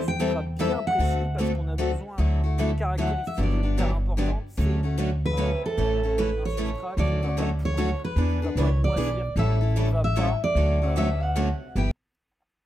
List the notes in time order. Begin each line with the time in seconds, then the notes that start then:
Already playing: E2
0.08 G5
0.20 E3 G3 C4 E4 A4
0.59 E3 G3 C4 E4 A4 E5
0.87 F#5
0.98 D2 D3 A3 C4 F#4 A4
1.38 D3 A3 C4 F#4 A4
1.78 D3 A3 C4 F#4 A4
2.18 D2 D3 F#3 A3 E4 F#4 A4
2.43 A3 E4 F#4
2.58 D3 F#3 A3 E4 F#4 A4
2.97 D3 F#3 A3 E4 F#4 A4 F#5
3.27 E5
3.37 G1 D3 F#3 B3 D4 G4
3.43 D5
3.63 B3 D4 G4
3.78 D3 F#3 B3 D4 G4
4.17 D3 F#3 B3 D4 G4
4.57 D2 D3 F#3 A3 C#4 F#4 A4
4.83 A3 C#4 F#4
4.97 D3 F#3 A3 C#4 F#4 A4
5.26 B4
5.37 D3 F#3 A3 C#4 F#4 A4
5.66 A4
5.77 A1 C#3 E3 A3 C#4 E4 A4
6.03 A3 C#4 A4
6.18 C#3 E3 A3 C#4 E4 A4 B4
6.45 C#5
6.57 C#3 E3 A3 C#4 E4 A4
6.97 D2 D3 F#3 A3 C#4 F#4 A4 D5
7.23 A3 C#4 F#4
7.37 D3 F#3 A3 C#4 F#4 A4
7.65 C#5
7.77 D3 F#3 A3 C#4 F#4 A4
8.04 B4
8.16 E2 E3 B3 D4 G#4 B4
8.42 B3 D4 G#4
8.55 C#2 E3 B3 D4 G#4 B4 C#5
8.84 D5
8.96 B1 E3 B3 D4 G#4 B4
9.36 A1 E3 G3 C#4 E4 A4 E5
9.61 C#4 E4 A4
9.76 E3 G3 C#4 E4 A4
10.04 E5
10.16 E3 G3 C#4 E4 A4
10.44 D5
10.55 D2 D3 F#3 A3 C#4 F#4 A4
10.82 A3 C#4 F#4
10.96 D3 F#3 A3 C#4 F#4 A4 E5
11.23 F#5
11.36 D3 F#3 A3 C#4 F#4 A4
11.75 G1 G3 B3 E4 G4 G5